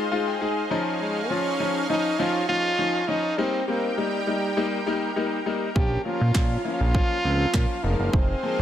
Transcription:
0.00 0.41 G#3 medium
0.00 5.72 D#4 medium
0.00 3.34 G#4 medium
0.00 0.69 C5 medium
0.00 0.67 F5 medium
0.00 downlifter medium
0.11 0.32 G#3 medium
0.11 0.32 D#4 medium
0.11 0.32 F4 medium
0.11 0.26 F5 medium
0.27 0.40 G5 medium
0.41 0.61 G#3 medium
0.41 0.62 D#4 medium
0.41 0.62 G#4 medium
0.41 0.69 G#5 medium
0.71 1.19 F3 medium
0.71 1.19 C#4 medium
0.71 1.19 D#4 loud
0.71 3.35 C#5 medium
0.71 3.35 F5 medium
0.71 0.98 A#5 medium
1.01 1.32 G#3 medium
1.30 1.51 F3 medium
1.30 1.51 C#4 medium
1.30 1.89 C#4 loud
1.30 1.51 F4 medium
1.60 1.80 F3 medium
1.60 1.80 C#4 medium
1.60 1.81 D#4 medium
1.89 2.10 F3 medium
1.89 2.10 C#4 medium
1.89 2.21 D#4 loud
1.89 2.10 D#4 medium
2.19 2.40 F3 medium
2.19 2.40 C#4 medium
2.19 2.40 D#4 loud
2.19 2.48 F4 loud
2.49 2.69 F3 medium
2.49 2.70 C#4 medium
2.49 2.70 D#4 medium
2.49 3.10 F4 loud
2.78 2.99 F3 medium
2.78 2.99 C#4 medium
2.78 2.99 D#4 medium
3.08 3.29 F3 medium
3.08 3.29 C#4 medium
3.08 3.40 D#4 loud
3.08 3.29 D#4 medium
3.38 3.58 G3 medium
3.38 3.59 A#3 medium
3.38 3.67 C4 loud
3.38 3.59 D#4 loud
3.38 5.73 G4 medium
3.38 7.80 A#4 medium
3.38 5.73 G5 medium
3.68 3.88 G3 medium
3.68 3.88 A#3 medium
3.68 3.99 A#3 medium
3.68 3.88 C4 medium
3.97 4.18 G3 medium
3.97 5.16 G3 medium
3.97 4.18 A#3 medium
3.97 4.18 D#4 medium
4.27 4.47 G3 medium
4.27 4.48 A#3 medium
4.27 4.48 D#4 medium
4.57 4.77 G3 medium
4.57 4.77 A#3 medium
4.57 4.77 D#4 loud
4.86 5.07 G3 medium
4.86 5.07 A#3 medium
4.86 5.07 D#4 loud
5.16 5.37 G3 medium
5.16 5.37 A#3 medium
5.16 5.37 D#4 medium
5.46 5.66 G3 medium
5.46 5.66 A#3 medium
5.46 5.67 D#4 medium
5.75 5.98 A#1 loud
5.75 5.96 F3 medium
5.75 5.96 A#3 medium
5.75 7.82 C#4 medium
5.75 5.96 C#4 loud
5.75 7.82 F4 medium
5.75 6.03 G4 loud
5.75 8.61 F5 medium
5.75 kick loud
6.05 6.26 F3 medium
6.05 6.26 A#3 medium
6.05 6.26 C#4 medium
6.05 6.61 F4 loud
6.21 6.32 A#2 medium
6.34 6.57 A#2 loud
6.34 6.55 F3 medium
6.34 6.56 A#3 medium
6.34 6.56 C#4 medium
6.34 kick loud
6.34 snare medium
6.34 clap loud
6.65 6.85 F3 medium
6.65 6.85 A#3 medium
6.65 6.85 C#4 medium
6.65 7.85 F4 loud
6.81 7.03 A#1 loud
6.94 7.15 F3 medium
6.94 7.15 A#3 medium
6.94 7.15 C#4 loud
6.94 kick loud
7.24 7.46 C#2 medium
7.24 7.45 F3 medium
7.24 7.45 A#3 medium
7.24 7.45 C4 medium
7.53 7.66 A#2 loud
7.53 7.74 F3 medium
7.53 7.75 A#3 medium
7.53 7.75 C#4 medium
7.53 kick loud
7.53 snare medium
7.53 clap loud
7.83 7.95 F1 loud
7.83 8.32 F3 medium
7.83 8.32 G#3 medium
7.83 8.15 A#3 medium
7.83 8.61 D#4 medium
7.83 8.32 D#4 medium
7.83 8.61 G#4 medium
7.83 8.61 C5 medium
7.99 8.10 F#1 medium
8.13 8.35 F1 loud
8.13 8.61 C4 medium
8.13 kick loud
8.43 8.61 F3 medium
8.43 8.61 G#3 medium
8.43 8.61 A#3 medium

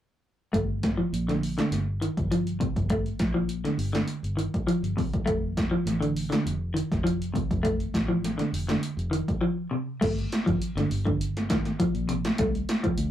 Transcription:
0.53 1.00 G1 medium
0.53 0.78 A3 medium
0.53 kick medium
0.53 closed hi-hat medium
0.83 kick medium
0.83 snare medium
0.83 closed hi-hat soft
0.97 1.23 F3 medium
1.13 1.59 A#1 medium
1.13 closed hi-hat medium
1.28 1.53 D3 medium
1.28 snare soft
1.28 closed hi-hat soft
1.43 open hi-hat medium
1.58 1.83 D3 medium
1.58 snare medium
1.58 closed hi-hat soft
1.71 2.07 G1 medium
1.71 snare soft
1.71 closed hi-hat medium
2.01 2.26 D#3 medium
2.01 closed hi-hat soft
2.17 2.64 G1 medium
2.17 kick medium
2.17 closed hi-hat soft
2.31 2.56 F3 medium
2.31 closed hi-hat medium
2.47 closed hi-hat soft
2.60 2.85 C3 medium
2.60 kick medium
2.60 closed hi-hat soft
2.76 3.10 G1 medium
2.76 kick medium
2.76 closed hi-hat soft
2.90 3.15 A3 medium
2.90 kick medium
2.90 closed hi-hat medium
3.06 closed hi-hat soft
3.19 3.66 A#1 medium
3.19 kick medium
3.19 snare medium
3.19 closed hi-hat soft
3.34 3.60 F3 medium
3.49 closed hi-hat medium
3.64 3.90 D3 medium
3.64 snare soft
3.64 closed hi-hat soft
3.78 4.02 G1 medium
3.78 open hi-hat medium
3.93 4.19 D3 medium
3.93 snare medium
4.08 closed hi-hat medium
4.23 4.47 G1 medium
4.23 closed hi-hat soft
4.37 4.62 D#3 medium
4.37 closed hi-hat soft
4.54 kick medium
4.54 closed hi-hat soft
4.67 4.92 F3 medium
4.67 closed hi-hat medium
4.82 4.94 G1 medium
4.82 closed hi-hat soft
4.97 5.22 C3 medium
4.97 kick medium
4.97 open hi-hat medium
5.13 muted fingered electric bass stroke soft
5.13 kick medium
5.13 closed hi-hat soft
5.26 5.74 F1 medium
5.26 5.51 A3 medium
5.26 kick medium
5.26 closed hi-hat medium
5.57 kick medium
5.57 snare medium
5.57 closed hi-hat soft
5.71 5.97 F3 medium
5.86 6.33 A1 medium
5.86 snare soft
5.86 closed hi-hat medium
6.01 6.26 D3 medium
6.01 closed hi-hat soft
6.17 open hi-hat medium
6.30 6.56 D3 medium
6.30 snare medium
6.30 closed hi-hat soft
6.46 6.81 F1 medium
6.46 closed hi-hat medium
6.74 7.00 D#3 medium
6.74 closed hi-hat medium
6.92 7.38 F1 medium
6.92 kick medium
6.92 snare soft
6.92 closed hi-hat soft
7.04 7.29 F3 medium
7.04 closed hi-hat medium
7.22 closed hi-hat soft
7.34 7.59 C3 medium
7.34 kick medium
7.34 closed hi-hat medium
7.51 7.85 F1 medium
7.51 kick medium
7.51 closed hi-hat soft
7.63 7.88 A3 medium
7.63 kick medium
7.63 closed hi-hat medium
7.80 closed hi-hat soft
7.94 8.40 A1 medium
7.94 kick medium
7.94 snare medium
7.94 closed hi-hat soft
8.08 8.34 F3 medium
8.24 snare soft
8.24 closed hi-hat medium
8.38 8.63 D3 medium
8.38 snare soft
8.38 closed hi-hat soft
8.52 8.76 F1 medium
8.52 open hi-hat medium
8.69 8.93 D3 medium
8.69 snare medium
8.83 closed hi-hat medium
8.97 9.21 F1 medium
8.97 closed hi-hat soft
9.11 9.37 D#3 medium
9.11 closed hi-hat soft
9.28 kick medium
9.28 closed hi-hat soft
9.41 9.66 F3 medium
9.71 9.96 C3 medium
10.01 10.25 G1 medium
10.01 10.26 A3 medium
10.01 kick medium
10.01 snare soft
10.01 closed hi-hat medium
10.01 crash medium
10.18 closed hi-hat soft
10.32 snare medium
10.32 closed hi-hat medium
10.46 10.58 G1 medium
10.46 10.71 F3 medium
10.46 kick medium
10.46 closed hi-hat soft
10.60 muted fingered electric bass stroke soft
10.60 closed hi-hat medium
10.75 10.87 G1 medium
10.75 11.02 D3 medium
10.75 snare soft
10.75 closed hi-hat soft
10.90 11.72 G1 medium
10.90 open hi-hat medium
11.05 11.30 D3 medium
11.05 kick medium
11.21 closed hi-hat medium
11.37 snare soft
11.37 closed hi-hat soft
11.50 11.75 D#3 medium
11.50 kick medium
11.50 snare medium
11.50 closed hi-hat medium
11.65 snare soft
11.65 closed hi-hat soft
11.80 12.04 F3 medium
11.80 kick medium
11.80 closed hi-hat medium
11.94 12.29 A#1 medium
11.94 closed hi-hat soft
12.09 12.34 C3 medium
12.09 closed hi-hat medium
12.25 snare medium
12.25 closed hi-hat soft
12.38 12.62 C2 medium
12.38 12.64 A3 medium
12.38 kick medium
12.38 snare soft
12.38 closed hi-hat medium
12.55 closed hi-hat soft
12.69 snare medium
12.69 closed hi-hat medium
12.84 13.09 F3 medium
12.84 kick medium
12.84 closed hi-hat soft
12.97 13.10 D2 medium
12.97 closed hi-hat medium

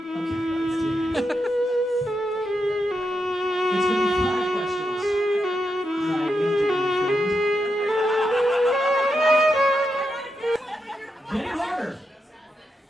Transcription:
0.07 1.13 E4 medium
1.15 2.04 B4 medium
2.06 2.48 A4 soft
2.47 2.91 G#4 medium
2.91 5.03 F#4 medium
5.02 5.45 G#4 medium
5.43 5.86 F#4 medium
5.86 6.28 E4 medium
6.28 6.69 G#4 medium
6.69 7.09 F#4 medium
7.08 7.88 G#4 medium
7.88 8.30 A4 medium
8.30 8.73 B4 medium
8.72 9.14 C#5 medium
9.13 9.55 D#5 medium
9.56 9.99 C#5 medium
10.42 10.56 A#4 medium

